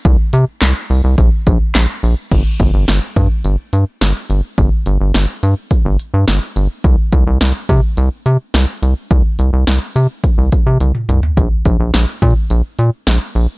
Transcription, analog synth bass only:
X:1
M:4/4
L:1/16
Q:1/4=106
K:Gm
V:1 name="Analog synth bass" clef=bass
C,, z C, z C,, z C,, C,, B,,, z B,,, z B,,, z B,,, z | G,,, z G,,, G,,, G,,, z G,, z G,,, z G,, z G,,, z G,,, z | G,,, z G,,, G,,, G,,, z G,, z2 G,,, z G,, G,,, z G,,, z | C,, z C,, C,, C,, z C, z C,, z C, z C,, z C,, z |
C,, z C,, C,, C,, z C, z2 C,, z C, C,, z C,, z | B,,, z B,,, B,,, B,,, z B,, z B,,, z B,, z B,,, z B,,, z |]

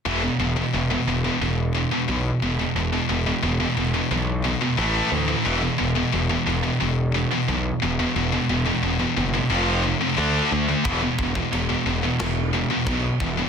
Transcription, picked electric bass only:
X:1
M:4/4
L:1/8
Q:1/4=89
K:Ador
V:1 name="Picked electric bass" clef=bass
E,,, E,,, E,,, E,,, E,,,2 B,,, E,,, | E,,, E,,, E,,, E,,, B,,,2 A,,, D,, | E,,, E,,, E,,, E,,, E,,,2 B,,, E,,, | E,,, E,,, E,,, F,,, =F,,,2 D,, D,, |
E,,, E,,, E,,, E,,, E,,,2 B,,, E,,, |]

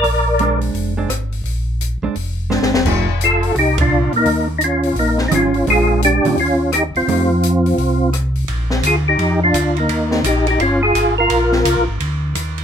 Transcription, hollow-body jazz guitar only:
X:1
M:4/4
L:1/8
Q:"Swing" 1/4=171
K:Bbmix
V:1 name="Hollow-body jazz guitar"
z2 [A,CD]3 [A,CD] z2 | z3 [A,CD] z2 [A,CD] z | [F,=A,EG] z6 z | z6 [E,G,_DF] z |
[A,CD]3 [E,G,_DF] z4 | [F,=A,EG] z6 z | z8 | z8 |
z8 |]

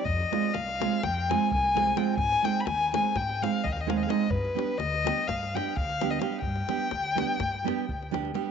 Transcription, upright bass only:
X:1
M:9/8
L:1/8
Q:3/8=85
K:none
V:1 name="Upright bass" clef=bass
F,, z C,,2 F,,2 C,,3 | _A,, z _E,,2 A,,2 E,,3 | G,, z D,,2 G,,2 D,,3 | G,, z D,,2 G,,2 D,,3 |]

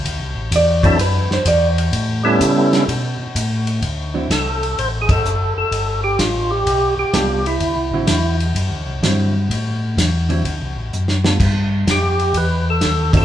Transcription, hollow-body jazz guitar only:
X:1
M:4/4
L:1/8
Q:"Swing" 1/4=127
K:Dmix
V:1 name="Hollow-body jazz guitar"
z2 d2 B c d z | z8 | z [D,F,CE] z6 | z6 [G,B,=FA] z |
z [D,F,CE] z4 [D,F,CE] z | z3 [D,F,CE] z3 [G,B,=FA] | z6 z [D,F,CE] |]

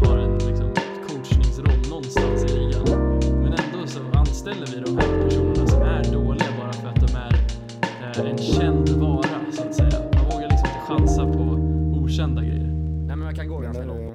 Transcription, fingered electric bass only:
X:1
M:4/4
L:1/16
Q:"Swing 16ths" 1/4=85
K:Eb
V:1 name="Fingered electric bass" clef=bass
G,,,4 z3 A,,, z4 G,,,4 | C,,4 z3 C,, z4 F,,,3 _C,, | B,,,4 z3 C,, z8 | E,,4 z3 D,, z6 E,,2- |
E,,16 |]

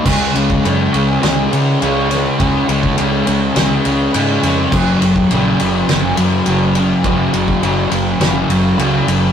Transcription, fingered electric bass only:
X:1
M:4/4
L:1/8
Q:1/4=103
K:Gblyd
V:1 name="Fingered electric bass" clef=bass
D,, D,, G,, D,, D,, D, D,,2 | D,, D,, D,, D,, D,, D,, A,, F,, | G,,, G,,, B,,, G,,, G,,, G,, G,,,2 | G,,, G,,, G,,, G,,, G,,, G,,, D,, G,,, |]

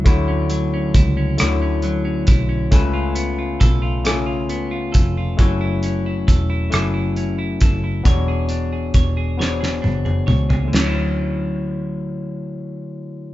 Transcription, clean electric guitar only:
X:1
M:6/8
L:1/16
Q:3/8=45
K:D
V:1 name="Clean electric guitar"
[D,E] C F, C E C [D,E] C F, C E C | [C,A] ^E B, E A E [C,A] E B, E A E | [F,A] E C E A E [F,A] E C E A E | [E,c] ^G D G c G [E,c] G D G c G |
[D,F,CE]12 |]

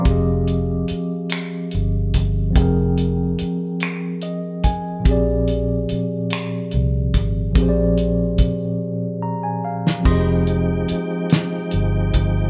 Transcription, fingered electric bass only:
X:1
M:6/8
L:1/8
Q:3/8=48
K:Fdor
V:1 name="Fingered electric bass" clef=bass
F,,,2 z2 G,,, G,,, | F,,,2 z4 | B,,,2 z2 C,, A,,, | B,,,2 z4 |
F,,,2 z2 G,,, G,,, |]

